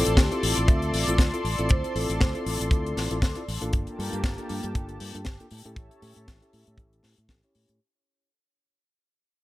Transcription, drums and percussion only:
0.06 closed hi-hat medium
0.17 kick loud
0.17 snare loud
0.17 closed hi-hat medium
0.32 closed hi-hat soft
0.43 open hi-hat loud
0.57 closed hi-hat medium
0.68 kick loud
0.68 closed hi-hat medium
0.82 closed hi-hat soft
0.94 open hi-hat loud
1.08 closed hi-hat medium
1.18 kick loud
1.18 snare loud
1.18 closed hi-hat medium
1.34 closed hi-hat soft
1.45 open hi-hat loud
1.59 closed hi-hat medium
1.69 kick loud
1.69 closed hi-hat medium
1.84 closed hi-hat soft
1.96 open hi-hat medium
2.10 closed hi-hat medium
2.21 kick loud
2.21 snare loud
2.21 closed hi-hat medium
2.35 closed hi-hat soft
2.46 open hi-hat loud
2.61 closed hi-hat medium
2.71 kick loud
2.71 closed hi-hat medium
2.86 closed hi-hat soft
2.97 snare medium
2.97 open hi-hat loud
3.11 closed hi-hat medium
3.22 kick loud
3.22 snare loud
3.22 closed hi-hat medium
3.35 closed hi-hat soft
3.48 open hi-hat loud
3.62 closed hi-hat medium
3.73 kick loud
3.73 closed hi-hat medium
3.87 closed hi-hat soft
4.00 open hi-hat loud
4.13 closed hi-hat medium
4.24 kick loud
4.24 snare loud
4.24 closed hi-hat medium
4.38 closed hi-hat soft
4.49 open hi-hat medium
4.63 closed hi-hat medium
4.75 kick loud
4.75 closed hi-hat medium
4.89 closed hi-hat soft
5.00 open hi-hat loud
5.15 closed hi-hat medium
5.25 kick loud
5.25 snare loud
5.25 closed hi-hat medium
5.40 closed hi-hat soft
5.51 open hi-hat loud
5.65 closed hi-hat medium
5.76 kick loud
5.76 closed hi-hat medium
5.91 closed hi-hat soft
6.02 open hi-hat loud
6.16 closed hi-hat medium
6.28 kick loud
6.28 snare loud
6.28 closed hi-hat medium
6.42 closed hi-hat soft
6.53 open hi-hat loud
6.67 closed hi-hat medium
6.78 kick loud
6.78 closed hi-hat medium
6.93 closed hi-hat soft
7.03 snare medium
7.03 open hi-hat loud
7.18 closed hi-hat medium
7.29 kick medium
7.29 snare loud
7.29 closed hi-hat medium
7.43 closed hi-hat soft
7.55 open hi-hat loud
7.69 closed hi-hat medium

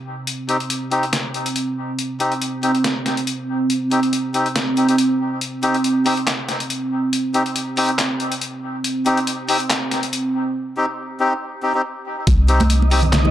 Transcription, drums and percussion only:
0.27 closed hi-hat medium
0.49 closed hi-hat medium
0.60 closed hi-hat soft
0.70 closed hi-hat medium
0.92 closed hi-hat medium
1.03 closed hi-hat soft
1.13 snare loud
1.13 closed hi-hat medium
1.34 closed hi-hat medium
1.46 closed hi-hat medium
1.56 closed hi-hat medium
1.99 closed hi-hat medium
2.20 closed hi-hat medium
2.32 closed hi-hat soft
2.42 closed hi-hat medium
2.63 closed hi-hat soft
2.75 closed hi-hat soft
2.84 snare loud
2.84 closed hi-hat medium
3.06 snare medium
3.06 closed hi-hat medium
3.17 closed hi-hat medium
3.27 closed hi-hat medium
3.70 closed hi-hat medium
3.91 closed hi-hat soft
4.03 closed hi-hat soft
4.13 closed hi-hat medium
4.34 closed hi-hat soft
4.46 closed hi-hat soft
4.56 snare loud
4.56 closed hi-hat medium
4.77 closed hi-hat soft
4.89 closed hi-hat medium
4.98 closed hi-hat medium
5.41 closed hi-hat medium
5.63 closed hi-hat medium
5.74 closed hi-hat soft
5.84 closed hi-hat medium
6.06 open hi-hat medium
6.17 closed hi-hat soft
6.27 snare loud
6.27 clap medium
6.27 closed hi-hat medium
6.49 snare medium
6.49 closed hi-hat medium
6.60 closed hi-hat medium
6.70 closed hi-hat medium
7.13 closed hi-hat medium
7.34 closed hi-hat medium
7.46 closed hi-hat soft
7.56 closed hi-hat medium
7.77 open hi-hat medium
7.89 closed hi-hat soft
7.99 snare loud
7.99 clap medium
7.99 closed hi-hat medium
8.20 closed hi-hat medium
8.32 closed hi-hat medium
8.41 closed hi-hat medium
8.84 closed hi-hat medium
9.06 closed hi-hat medium
9.17 closed hi-hat soft
9.27 closed hi-hat medium
9.49 open hi-hat medium
9.60 closed hi-hat soft
9.70 snare loud
9.70 clap medium
9.70 closed hi-hat medium
9.91 snare medium
9.91 closed hi-hat medium
10.03 closed hi-hat medium
10.13 closed hi-hat medium
12.27 kick loud
12.27 closed hi-hat medium
12.27 muted conga medium
12.48 closed hi-hat medium
12.60 closed hi-hat soft
12.60 muted conga medium
12.60 high conga medium
12.70 closed hi-hat medium
12.82 muted conga medium
12.91 open hi-hat medium
13.03 low conga loud
13.13 snare loud
13.13 clap loud
13.13 closed hi-hat medium
13.13 muted conga medium
13.25 high conga medium
13.25 low conga medium

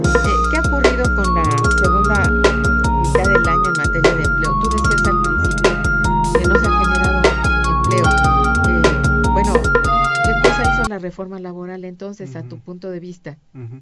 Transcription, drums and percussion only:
0.04 closed hi-hat medium
0.04 crash loud
0.15 cross-stick loud
0.24 closed hi-hat medium
0.45 closed hi-hat soft
0.55 closed hi-hat medium
0.64 closed hi-hat medium
0.84 finger snap loud
0.84 snare loud
0.84 closed hi-hat medium
1.05 closed hi-hat medium
1.24 closed hi-hat medium
1.44 closed hi-hat medium
1.51 closed hi-hat medium
1.58 closed hi-hat medium
1.64 closed hi-hat medium
1.71 closed hi-hat medium
1.78 closed hi-hat medium
1.84 closed hi-hat medium
2.04 closed hi-hat soft
2.15 closed hi-hat medium
2.24 closed hi-hat medium
2.44 finger snap loud
2.44 snare loud
2.44 closed hi-hat medium
2.64 closed hi-hat medium
2.84 closed hi-hat medium
3.04 open hi-hat medium
3.15 cross-stick loud
3.24 closed hi-hat medium
3.35 cross-stick medium
3.44 closed hi-hat medium
3.64 closed hi-hat soft
3.75 closed hi-hat medium
3.84 closed hi-hat medium
4.04 finger snap loud
4.04 snare loud
4.04 closed hi-hat medium
4.24 closed hi-hat medium
4.44 closed hi-hat medium
4.64 closed hi-hat medium
4.71 closed hi-hat medium
4.78 closed hi-hat medium
4.84 closed hi-hat medium
4.91 closed hi-hat medium
4.98 closed hi-hat medium
5.04 closed hi-hat medium
5.24 closed hi-hat medium
5.44 closed hi-hat soft
5.51 closed hi-hat medium
5.58 closed hi-hat medium
5.64 finger snap loud
5.64 snare loud
5.64 closed hi-hat medium
5.84 closed hi-hat medium
6.04 closed hi-hat medium
6.24 open hi-hat medium
6.35 cross-stick loud
6.44 closed hi-hat medium
6.55 cross-stick medium
6.64 closed hi-hat medium
6.84 closed hi-hat soft
6.95 closed hi-hat medium
7.04 closed hi-hat medium
7.24 finger snap loud
7.24 snare loud
7.24 closed hi-hat medium
7.44 closed hi-hat medium
7.64 closed hi-hat medium
7.84 closed hi-hat medium
7.91 closed hi-hat medium
7.98 closed hi-hat medium
8.04 closed hi-hat medium
8.11 closed hi-hat medium
8.18 closed hi-hat medium
8.24 closed hi-hat medium
8.44 closed hi-hat soft
8.55 closed hi-hat medium
8.64 closed hi-hat medium
8.84 finger snap loud
8.84 snare loud
8.84 closed hi-hat medium
9.04 closed hi-hat medium
9.24 closed hi-hat medium
9.44 open hi-hat loud
9.55 cross-stick loud
9.64 closed hi-hat medium
9.75 cross-stick loud
9.84 closed hi-hat medium
10.04 closed hi-hat soft
10.15 closed hi-hat medium
10.24 closed hi-hat medium
10.44 finger snap loud
10.44 snare loud
10.44 closed hi-hat medium
10.64 closed hi-hat medium

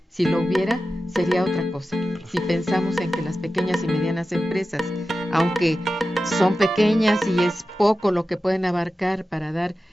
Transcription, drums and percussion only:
0.55 cross-stick medium
0.71 cross-stick medium
1.16 cross-stick medium
1.31 cross-stick medium
2.37 cross-stick medium
2.98 cross-stick medium
3.13 cross-stick loud
3.58 cross-stick medium
3.74 cross-stick medium
4.79 cross-stick medium
5.40 cross-stick medium
5.56 cross-stick loud
6.01 cross-stick medium
6.17 cross-stick medium
7.22 cross-stick medium

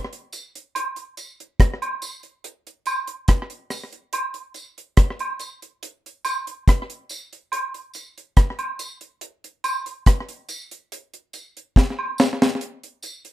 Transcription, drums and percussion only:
0.13 closed hi-hat medium
0.32 closed hi-hat medium
0.32 tambourine medium
0.55 closed hi-hat medium
0.75 closed hi-hat loud
0.75 high woodblock medium
0.96 closed hi-hat medium
1.17 closed hi-hat medium
1.17 tambourine soft
1.40 closed hi-hat medium
1.60 kick loud
1.60 cross-stick loud
1.60 closed hi-hat loud
1.82 closed hi-hat medium
1.82 high woodblock medium
2.02 closed hi-hat medium
2.02 tambourine medium
2.23 closed hi-hat soft
2.44 closed hi-hat medium
2.67 closed hi-hat medium
2.86 closed hi-hat medium
2.86 tambourine medium
2.86 high woodblock medium
3.07 closed hi-hat medium
3.28 kick loud
3.28 cross-stick loud
3.28 closed hi-hat loud
3.50 closed hi-hat medium
3.70 cross-stick medium
3.70 open hi-hat soft
3.70 tambourine medium
3.93 closed hi-hat medium
4.13 closed hi-hat loud
4.13 high woodblock medium
4.34 closed hi-hat medium
4.54 closed hi-hat medium
4.54 tambourine soft
4.78 closed hi-hat medium
4.97 kick loud
4.97 cross-stick loud
4.97 closed hi-hat medium
5.19 closed hi-hat medium
5.19 high woodblock medium
5.39 closed hi-hat medium
5.39 tambourine medium
5.62 closed hi-hat medium
5.83 closed hi-hat loud
6.06 closed hi-hat medium
6.25 closed hi-hat medium
6.25 tambourine medium
6.25 high woodblock medium
6.47 closed hi-hat medium
6.68 kick loud
6.68 cross-stick loud
6.68 closed hi-hat loud
6.90 closed hi-hat medium
7.09 closed hi-hat medium
7.09 tambourine medium
7.33 closed hi-hat medium
7.52 closed hi-hat loud
7.52 high woodblock medium
7.74 closed hi-hat medium
7.94 closed hi-hat medium
7.94 tambourine medium
8.18 closed hi-hat medium
8.37 kick loud
8.37 cross-stick loud
8.37 closed hi-hat loud
8.59 closed hi-hat medium
8.59 high woodblock medium
8.79 closed hi-hat medium
8.79 tambourine medium
9.01 closed hi-hat medium
9.21 closed hi-hat medium
9.44 closed hi-hat medium
9.64 closed hi-hat medium
9.64 tambourine medium
9.64 high woodblock medium
9.86 closed hi-hat medium
10.06 kick loud
10.06 cross-stick loud
10.06 closed hi-hat loud
10.29 closed hi-hat medium
10.49 closed hi-hat medium
10.49 tambourine medium
10.71 closed hi-hat medium
10.92 closed hi-hat loud
11.14 closed hi-hat medium
11.33 closed hi-hat medium
11.33 tambourine soft
11.57 closed hi-hat soft
11.76 kick loud
11.76 snare medium
11.99 high woodblock medium
12.18 snare loud
12.18 tambourine medium
12.42 snare medium
12.61 closed hi-hat medium
12.83 closed hi-hat medium
13.03 closed hi-hat medium
13.03 tambourine medium
13.25 closed hi-hat medium

